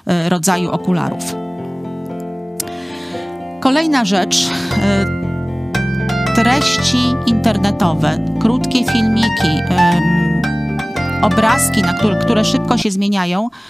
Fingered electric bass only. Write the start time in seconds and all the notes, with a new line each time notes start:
4.71 F1
5.22 F1
5.75 C2
6.78 F1
7.30 F1
7.83 A1
8.87 F1
9.39 F1
9.92 D2
10.97 F1
11.49 F1
12.01 A1